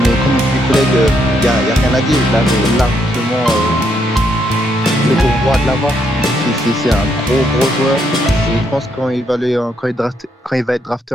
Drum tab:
CC |----------------|----------------|----------------|x---------------|
RD |x-x-x-x-x-x-----|x-x-x-x-x-x-x-x-|x-x-x-x-x-x-x---|----------------|
SD |----o-------o-oo|----o-------o---|----o-------o-oo|----------------|
BD |o-----o---o-----|o-------o-----o-|o-------o-------|o---------------|